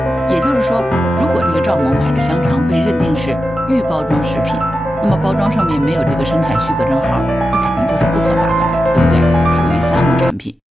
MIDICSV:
0, 0, Header, 1, 2, 480
1, 0, Start_track
1, 0, Key_signature, 0, "minor"
1, 0, Tempo, 497925
1, 883, Time_signature, 2, 2, 24, 8
1, 1848, Tempo, 548948
1, 3288, Tempo, 518135
1, 4248, Tempo, 485044
1, 9048, Tempo, 504626
1, 9859, End_track
2, 0, Start_track
2, 0, Title_t, "Grand piano"
2, 0, Program_c, 0, 0
2, 0, Note_on_c, 0, 36, 82
2, 54, Note_on_c, 0, 60, 65
2, 118, Control_c, 0, 64, 127
2, 168, Note_on_c, 0, 76, 67
2, 242, Note_off_c, 0, 60, 0
2, 289, Note_on_c, 0, 72, 71
2, 357, Note_off_c, 0, 76, 0
2, 409, Note_on_c, 0, 88, 96
2, 477, Note_off_c, 0, 72, 0
2, 525, Note_on_c, 0, 72, 72
2, 597, Note_off_c, 0, 88, 0
2, 645, Note_on_c, 0, 76, 68
2, 715, Note_off_c, 0, 72, 0
2, 762, Note_on_c, 0, 67, 73
2, 836, Note_off_c, 0, 76, 0
2, 856, Note_off_c, 0, 36, 0
2, 881, Note_on_c, 0, 41, 92
2, 883, Note_off_c, 0, 67, 0
2, 902, Control_c, 0, 64, 0
2, 1002, Note_on_c, 0, 60, 62
2, 1032, Control_c, 0, 64, 127
2, 1126, Note_on_c, 0, 76, 64
2, 1195, Note_off_c, 0, 60, 0
2, 1242, Note_on_c, 0, 72, 69
2, 1316, Note_off_c, 0, 76, 0
2, 1367, Note_on_c, 0, 88, 93
2, 1434, Note_off_c, 0, 72, 0
2, 1486, Note_on_c, 0, 72, 72
2, 1557, Note_off_c, 0, 88, 0
2, 1605, Note_on_c, 0, 76, 66
2, 1678, Note_off_c, 0, 72, 0
2, 1726, Note_on_c, 0, 69, 67
2, 1800, Note_off_c, 0, 76, 0
2, 1819, Note_off_c, 0, 41, 0
2, 1849, Note_off_c, 0, 69, 0
2, 1852, Note_on_c, 0, 38, 81
2, 1868, Control_c, 0, 64, 0
2, 1965, Note_on_c, 0, 59, 59
2, 2031, Control_c, 0, 64, 127
2, 2076, Note_on_c, 0, 77, 88
2, 2147, Note_off_c, 0, 59, 0
2, 2192, Note_on_c, 0, 71, 63
2, 2262, Note_off_c, 0, 77, 0
2, 2297, Note_off_c, 0, 38, 0
2, 2309, Note_off_c, 0, 71, 0
2, 2313, Note_on_c, 0, 40, 76
2, 2329, Control_c, 0, 64, 0
2, 2427, Note_on_c, 0, 59, 56
2, 2488, Control_c, 0, 64, 127
2, 2546, Note_on_c, 0, 76, 67
2, 2620, Note_off_c, 0, 59, 0
2, 2674, Note_on_c, 0, 71, 61
2, 2744, Note_off_c, 0, 76, 0
2, 2782, Note_off_c, 0, 40, 0
2, 2796, Note_on_c, 0, 33, 70
2, 2797, Note_off_c, 0, 71, 0
2, 2811, Control_c, 0, 64, 0
2, 2924, Note_on_c, 0, 60, 53
2, 2962, Control_c, 0, 64, 127
2, 3047, Note_on_c, 0, 76, 56
2, 3121, Note_off_c, 0, 60, 0
2, 3167, Note_on_c, 0, 72, 58
2, 3242, Note_off_c, 0, 76, 0
2, 3292, Note_on_c, 0, 88, 76
2, 3365, Note_off_c, 0, 72, 0
2, 3415, Note_on_c, 0, 72, 59
2, 3493, Note_off_c, 0, 88, 0
2, 3546, Note_on_c, 0, 76, 52
2, 3616, Note_off_c, 0, 72, 0
2, 3675, Note_on_c, 0, 69, 55
2, 3739, Note_off_c, 0, 76, 0
2, 3754, Note_off_c, 0, 33, 0
2, 3789, Note_off_c, 0, 69, 0
2, 3790, Note_on_c, 0, 33, 78
2, 3799, Control_c, 0, 64, 0
2, 3907, Note_on_c, 0, 60, 56
2, 3955, Control_c, 0, 64, 127
2, 4027, Note_on_c, 0, 76, 59
2, 4090, Note_off_c, 0, 60, 0
2, 4142, Note_on_c, 0, 81, 62
2, 4208, Note_off_c, 0, 76, 0
2, 4255, Note_on_c, 0, 88, 86
2, 4327, Note_off_c, 0, 81, 0
2, 4377, Note_on_c, 0, 81, 64
2, 4446, Note_off_c, 0, 88, 0
2, 4498, Note_on_c, 0, 72, 58
2, 4566, Note_off_c, 0, 81, 0
2, 4616, Note_on_c, 0, 76, 58
2, 4687, Note_off_c, 0, 72, 0
2, 4706, Note_off_c, 0, 33, 0
2, 4734, Note_off_c, 0, 76, 0
2, 4735, Note_on_c, 0, 32, 72
2, 4749, Control_c, 0, 64, 0
2, 4852, Note_on_c, 0, 59, 55
2, 4936, Control_c, 0, 64, 127
2, 4978, Note_on_c, 0, 76, 56
2, 5048, Note_off_c, 0, 59, 0
2, 5099, Note_on_c, 0, 83, 63
2, 5172, Note_off_c, 0, 76, 0
2, 5226, Note_on_c, 0, 88, 92
2, 5293, Note_off_c, 0, 83, 0
2, 5345, Note_on_c, 0, 83, 66
2, 5416, Note_off_c, 0, 88, 0
2, 5463, Note_on_c, 0, 71, 60
2, 5534, Note_off_c, 0, 83, 0
2, 5584, Note_on_c, 0, 76, 67
2, 5653, Note_off_c, 0, 71, 0
2, 5672, Note_off_c, 0, 32, 0
2, 5702, Note_off_c, 0, 76, 0
2, 5702, Note_on_c, 0, 33, 74
2, 5716, Control_c, 0, 64, 0
2, 5819, Note_on_c, 0, 60, 63
2, 5900, Control_c, 0, 64, 127
2, 5938, Note_on_c, 0, 76, 66
2, 6009, Note_off_c, 0, 60, 0
2, 6058, Note_on_c, 0, 81, 64
2, 6128, Note_off_c, 0, 76, 0
2, 6177, Note_on_c, 0, 88, 89
2, 6249, Note_off_c, 0, 81, 0
2, 6300, Note_on_c, 0, 81, 72
2, 6368, Note_off_c, 0, 88, 0
2, 6416, Note_on_c, 0, 72, 71
2, 6491, Note_off_c, 0, 81, 0
2, 6540, Note_on_c, 0, 76, 66
2, 6609, Note_off_c, 0, 72, 0
2, 6631, Note_off_c, 0, 33, 0
2, 6659, Note_on_c, 0, 35, 86
2, 6660, Note_off_c, 0, 76, 0
2, 6674, Control_c, 0, 64, 0
2, 6785, Note_on_c, 0, 64, 65
2, 6828, Control_c, 0, 64, 127
2, 6907, Note_on_c, 0, 74, 70
2, 6976, Note_off_c, 0, 64, 0
2, 7027, Note_on_c, 0, 80, 73
2, 7096, Note_off_c, 0, 74, 0
2, 7146, Note_on_c, 0, 86, 102
2, 7215, Note_off_c, 0, 80, 0
2, 7266, Note_on_c, 0, 80, 79
2, 7333, Note_off_c, 0, 86, 0
2, 7386, Note_on_c, 0, 76, 70
2, 7451, Note_off_c, 0, 80, 0
2, 7503, Note_on_c, 0, 74, 74
2, 7571, Note_off_c, 0, 76, 0
2, 7586, Note_off_c, 0, 35, 0
2, 7618, Note_off_c, 0, 74, 0
2, 7622, Note_on_c, 0, 33, 92
2, 7634, Control_c, 0, 64, 0
2, 7740, Note_on_c, 0, 64, 73
2, 7798, Control_c, 0, 64, 127
2, 7861, Note_on_c, 0, 72, 74
2, 7928, Note_off_c, 0, 64, 0
2, 7978, Note_on_c, 0, 81, 80
2, 8049, Note_off_c, 0, 72, 0
2, 8099, Note_on_c, 0, 84, 103
2, 8167, Note_off_c, 0, 81, 0
2, 8221, Note_on_c, 0, 81, 80
2, 8287, Note_off_c, 0, 84, 0
2, 8334, Note_on_c, 0, 76, 83
2, 8408, Note_off_c, 0, 81, 0
2, 8459, Note_on_c, 0, 72, 83
2, 8524, Note_off_c, 0, 76, 0
2, 8546, Note_off_c, 0, 33, 0
2, 8569, Note_on_c, 0, 28, 84
2, 8574, Note_off_c, 0, 72, 0
2, 8578, Note_on_c, 0, 40, 98
2, 8590, Control_c, 0, 64, 0
2, 8699, Note_on_c, 0, 65, 73
2, 8724, Control_c, 0, 64, 127
2, 8822, Note_on_c, 0, 74, 74
2, 8886, Note_off_c, 0, 65, 0
2, 8938, Note_on_c, 0, 80, 76
2, 9008, Note_off_c, 0, 74, 0
2, 9052, Note_on_c, 0, 86, 108
2, 9124, Note_off_c, 0, 80, 0
2, 9175, Note_on_c, 0, 80, 78
2, 9237, Note_off_c, 0, 86, 0
2, 9288, Note_on_c, 0, 77, 78
2, 9359, Note_off_c, 0, 80, 0
2, 9409, Note_on_c, 0, 74, 74
2, 9477, Note_off_c, 0, 77, 0
2, 9494, Note_off_c, 0, 28, 0
2, 9499, Note_off_c, 0, 40, 0
2, 9517, Note_on_c, 0, 29, 91
2, 9526, Note_off_c, 0, 74, 0
2, 9530, Note_on_c, 0, 41, 94
2, 9541, Control_c, 0, 64, 0
2, 9648, Note_on_c, 0, 64, 72
2, 9712, Control_c, 0, 64, 127
2, 9766, Note_on_c, 0, 72, 69
2, 9844, Note_off_c, 0, 64, 0
2, 9859, Note_off_c, 0, 29, 0
2, 9859, Note_off_c, 0, 41, 0
2, 9859, Note_off_c, 0, 72, 0
2, 9859, End_track
0, 0, End_of_file